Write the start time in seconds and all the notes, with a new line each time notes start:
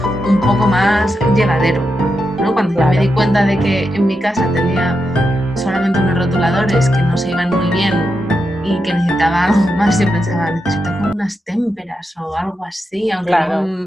Already playing: B1 B2 D5 D6
0.04 G3 D4 G4 B4 B5
0.24 C5 C6
0.43 B1 B2 B4 B5
0.62 B4 B5
0.82 G3 D4 G4
1.01 A4 A5
1.21 C2 C3 A#4 A#5
1.40 C5 C6
1.60 G3 C4 E4 A4 A5
1.99 G1 G2 A#4 A#5
2.18 A4 A5
2.38 G3 C4 E4 G4 G5
2.78 C2 C3
3.18 G3 C4 E4 A4 A5
3.38 G4 G5
3.58 G1 G2
3.98 G3 C4 E4
4.37 F1 F2 A4 A5
4.57 A5 A6
4.76 A3 C4 F4 F5 F6
5.16 C2 C3 G5 G6
5.55 A3 C4 F4
5.75 F5 F6
5.94 F1 F2 G5 G6
6.34 A3 C4 F4 F5 F6
6.54 E5 E6
6.73 C2 C3 F5 F6
6.93 G5 G6
7.13 A3 C4 F4
7.32 F5 F6
7.52 A1 A2 C#5 C#6
7.72 A#5 A#6
7.91 G3 C#4 E4 G5 G6
8.30 E1 E2 A5 A6
8.70 G3 C#4 E4
8.90 G5 G6
9.09 D2 D3 A5 A6
9.47 F#3 C4 D4 A#5 A#6
9.67 A5 A6
9.86 A1 A2 F#5 F#6
10.06 A#5 A#6
10.27 F#3 C4 D4
10.47 A5 A6
10.66 G1 G2 G5 G6
10.85 F5 F6
11.04 F3 B3 D4 E5 E6